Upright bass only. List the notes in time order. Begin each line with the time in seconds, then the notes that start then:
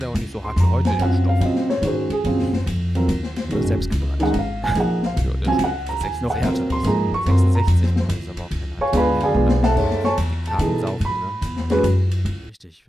Already playing: D#2
0.14 C#2
0.56 F2
0.98 F#2
1.40 A#2
1.82 G#2
2.10 muted upright bass stroke
2.24 F#2
2.66 F2
3.08 D#2
3.49 A#1
3.63 F#1
3.77 D#1
3.91 C#2
4.34 G#1
4.75 A#1
5.16 C2
5.58 C#2
6.01 D#2
6.42 A#2
6.83 G#2
7.11 muted upright bass stroke
7.26 F#2
7.67 F2
8.09 D#2
8.36 muted upright bass stroke
8.51 C#2
8.78 muted upright bass stroke
8.93 D2
9.34 B1
9.76 F#2
10.18 E2
10.58 B2
11.00 A2
11.41 E2
11.83 F#2
12.25 C#2